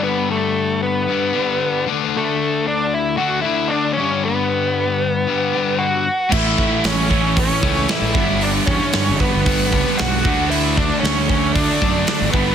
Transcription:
<<
  \new Staff \with { instrumentName = "Lead electric guitar" } { \time 4/4 \key g \lydian \tempo 4 = 115 b8 a4 b2 r8 | a4 d'8 e'8 fis'8 e'8 d'8 cis'8 | b2. fis'4 | e'4 cis'4 cis'4 e'4 |
d'8 cis'4 b4. fis'4 | e'8 d'8 cis'8 cis'8 d'4. b8 | }
  \new Staff \with { instrumentName = "Distorted electric guitar" } { \clef bass \time 4/4 \key g \lydian r1 | r1 | r1 | <a, e a cis' e'>2.~ <a, e a cis' e'>8 <g, d g b d'>8~ |
<g, d g b d'>2. <g, d g b d'>8 <d fis a d'>8~ | <d fis a d'>2. <d fis a d'>8 <g, d g b d'>8 | }
  \new Staff \with { instrumentName = "Overdriven electric guitar" } { \clef bass \time 4/4 \key g \lydian r1 | r1 | r1 | <a, e a>4. <a, e a>2 <g, d g>8~ |
<g, d g>4 <g, d g>2~ <g, d g>8 <d a d'>8~ | <d a d'>4 <d a d'>2~ <d a d'>8 <g, d g>8 | }
  \new Staff \with { instrumentName = "Overdriven electric guitar" } { \clef bass \time 4/4 \key g \lydian <g, d g>2 <g, d g>8 <g, d g>4 <d a d'>8~ | <d a d'>2 <d a d'>8 <d a d'>4 <g, d g>8~ | <g, d g>2 <g, d g>8 <g, d g>4 r8 | <a, e a>2~ <a, e a>8 <a, e a>8 <a, e a>8 <g, d g>8~ |
<g, d g>2 <g, d g>8 <g, d g>4 <d a d'>8~ | <d a d'>2 <d a d'>8 <d a d'>4 <g, d g>8 | }
  \new Staff \with { instrumentName = "Fingered electric bass" } { \clef bass \time 4/4 \key g \lydian r1 | r1 | r1 | a,,8 r8 a,,4. cis,8 r16 a,,16 g,,8~ |
g,,8 e,16 r16 g,16 g,,16 r16 g,,8. cis,16 r16 b,,8 d,8~ | d,4 d,4. fis,8 r16 gis,,16 g,,8 | }
  \new DrumStaff \with { instrumentName = "Drums" } \drummode { \time 4/4 r4 r4 r4 r4 | r4 r4 r4 r4 | r4 r4 r4 r4 | <cymc bd>8 bd8 <hho sn>8 bd8 <hho bd>8 bd8 <hho sn>8 bd8 |
hho8 bd8 <hho sn>8 bd8 <hho bd>8 bd8 <hho sn>8 bd8 | hho8 bd8 <hho sn>8 bd8 <hho bd>8 bd8 <hho sn>8 bd8 | }
>>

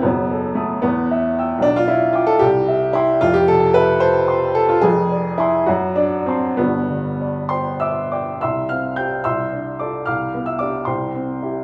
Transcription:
\new Staff \with { instrumentName = "Upright piano" } { \time 6/8 \key e \minor \tempo 4. = 74 << { b4 a8 b4. | \key c \major d'16 f'16 e'8 f'16 a'16 g'4 e'8 | f'16 g'16 a'8 b'8 c''4 a'16 f'16 | aes'4 e'8 fis'8 d'8 c'8 |
b4. <c'' g'' c'''>8 <e'' e'''>8 <d'' d'''>8 | <e'' c''' e'''>8 <f'' f'''>8 <g'' g'''>8 <e'' c''' e'''>4 <d'' d'''>8 | <f'' d''' f'''>8. <e'' e'''>16 <d'' d'''>8 <c'' g'' c'''>8 r4 | } \\ { <fis,, fis,>8 a'8 <a'' dis'''>8 e,8 e''8 <g'' e'''>8 | b,,8 f''8 <g'' d'''>8 c,8 e''8 <g'' c'''>8 | <f,, f,>8 c8 e''8 a''8 c'''8 a''8 | <f,, f,>8 d''8 <aes'' c'''>8 fis,8 d''8 <a'' c'''>8 |
<g,, g,>8 d8 d''4 d'''8 g''8 | c,8 c'8 <g' c''>8 c,8 d'8 <f' a'>8 | c,8 b8 <d' g'>8 c,8 c'8 <e' g'>8 | } >> }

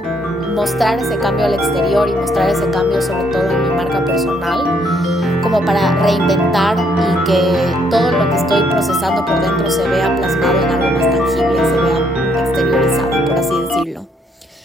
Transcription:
<<
  \new Staff \with { instrumentName = "Flute" } { \time 6/4 \key c \mixolydian \tempo 4 = 156 r8 d'''8 r4 bes''8 r8 bes''8 f''8 g''8 e''8 d'''8 f''8 | r8 d'''8 r4 bes''8 r8 bes''8 f''8 g''8 e''8 d'''8 f''8 | r8 e'''8 r4 c'''8 r8 c'''8 f''8 a''8 e''8 e'''8 f''8 | r8 e'''8 r4 c'''8 r8 c'''8 f''8 a''8 e''8 e'''8 f''8 |
bes''8 d'''8 r4 bes''8 r8 bes''8 f''8 g''8 e''8 d'''8 f''8 | bes''8 d'''8 r4 bes''8 r8 bes''8 f''8 g''8 e''8 d'''8 f''8 | }
  \new Staff \with { instrumentName = "Marimba" } { \time 6/4 \key c \mixolydian e''8 r8 bes'8 r8 f''8 r8 c''8 f''8 r8 e''8 r8 f''8 | e''8 r8 bes'8 r8 f''8 r8 c''8 f''8 r8 e''8 r8 f''8 | f''8 r8 c''8 r8 a''8 r8 d''8 a''8 r8 f''8 r8 a''8 | f''8 r8 c''8 r8 a''8 r8 d''8 a''8 r8 f''8 r8 a''8 |
e''8 r8 bes'8 r8 f''8 r8 c''8 f''8 r8 e''8 r8 f''8 | e''8 r8 bes'8 r8 f''8 r8 c''8 f''8 r8 e''8 r8 f''8 | }
  \new Staff \with { instrumentName = "French horn" } { \time 6/4 \key c \mixolydian bes'1.~ | bes'1~ bes'4. r8 | a'1.~ | a'1~ a'4. r8 |
bes'1.~ | bes'1~ bes'4. r8 | }
  \new Staff \with { instrumentName = "Vibraphone" } { \time 6/4 \key c \mixolydian g'8 f'8 e'8 g'8 c'8 g'8 d'8 c'8 f'8 c'8 e'8 d'8 | g'8 f'8 e'8 g'8 c'8 g'8 d'8 c'8 f'8 c'8 e'8 d'8 | a'8 f'8 e'8 a'8 c'8 a'8 d'8 c'8 f'8 c'8 e'8 d'8 | a'8 f'8 e'8 a'8 c'8 a'8 d'8 c'8 f'8 c'8 e'8 d'8 |
g'8 f'8 e'8 g'8 c'8 g'8 d'8 c'8 f'8 c'8 e'8 d'8 | g'8 f'8 e'8 g'8 c'8 g'8 d'8 c'8 f'8 c'8 e'8 d'8 | }
  \new Staff \with { instrumentName = "Grand piano" } { \clef bass \time 6/4 \key c \mixolydian e8 f8 r8 c8 r8 e8 c8 r8 d8 r4. | e8 f8 r8 c8 r8 e8 c8 r8 d8 r4. | e8 f8 r8 c8 r8 e8 c8 r8 d8 r4. | e8 f8 r8 c8 r8 e8 c8 r8 d8 r4. |
e8 f8 r8 c8 r8 e8 c8 r8 d8 r4. | e8 f8 r8 c8 r8 e8 c8 r8 d8 r4. | }
  \new Staff \with { instrumentName = "Cello" } { \clef bass \time 6/4 \key c \mixolydian c,1.~ | c,1. | f,1.~ | f,1. |
c,1.~ | c,1. | }
>>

